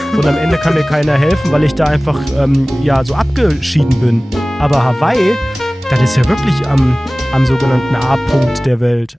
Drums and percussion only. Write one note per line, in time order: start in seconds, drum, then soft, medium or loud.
0.22 kick soft
0.22 snare soft
0.22 ride medium
0.50 kick medium
0.50 ride soft
0.63 kick soft
0.63 hi-hat pedal medium
0.63 ride medium
0.77 snare soft
0.90 snare soft
1.03 kick soft
1.03 ride medium
1.30 kick medium
1.30 ride medium
1.44 hi-hat pedal medium
1.86 kick soft
1.86 ride medium
2.27 kick soft
2.27 hi-hat pedal medium
2.27 ride medium
2.54 ride soft
2.68 kick soft
2.68 ride medium
2.95 kick soft
2.95 ride soft
3.08 kick soft
3.08 hi-hat pedal medium
3.08 ride medium
3.36 ride soft
3.50 kick soft
3.50 ride medium
3.91 kick soft
3.91 hi-hat pedal medium
3.91 ride medium
4.32 kick soft
4.32 snare soft
4.32 ride medium
4.60 kick medium
4.73 kick soft
4.73 hi-hat pedal soft
4.73 ride medium
5.14 kick soft
5.14 snare soft
5.14 ride medium
5.42 kick medium
5.55 kick soft
5.55 hi-hat pedal medium
5.55 ride medium
5.82 ride soft
5.96 kick soft
5.96 ride medium
6.24 kick medium
6.24 ride medium
6.37 hi-hat pedal medium
6.64 ride soft
6.78 kick soft
6.78 ride medium
7.06 snare soft
7.19 kick soft
7.19 snare soft
7.19 hi-hat pedal medium
7.19 ride medium
7.47 kick soft
7.60 kick soft
7.60 ride medium
8.01 kick soft
8.01 hi-hat pedal soft
8.01 ride medium
8.28 snare soft
8.28 ride soft
8.42 kick soft
8.42 ride medium